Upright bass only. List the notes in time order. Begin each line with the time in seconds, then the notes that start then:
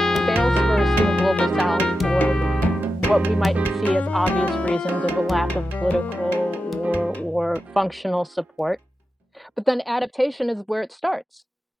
Already playing: F2
0.36 C2
0.97 F2
2.01 C2
2.62 F2
3.03 F2
3.65 G2
4.26 C#2
5.30 C2
5.91 F2
6.93 G2
7.55 C#2
8.59 C2
9.20 C2